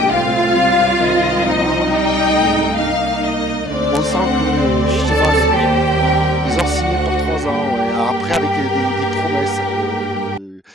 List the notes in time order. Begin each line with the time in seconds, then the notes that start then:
Already playing: A#1 A#3 G4 D#5
0.11 C2 A3 C4 F4 F5
0.56 G3
0.99 D#3 C4 D#5
1.43 F3 D#4 D#5
1.88 G3 D#4 G5
2.32 A3
2.77 A#3 D#4 F5
3.24 D#5
3.69 D2 A3 C4 D4 C5 D5
4.13 D4 F#5
4.61 A3 C4 D5
5.07 F#3 A4 A5
5.53 D#2 G3 A#3 G4 C5 G5
6.00 C4 A#4
6.47 D2 A3 D4 F#4 D5 F#5
6.96 C5
7.45 G2 A#3 G4 A#4 G5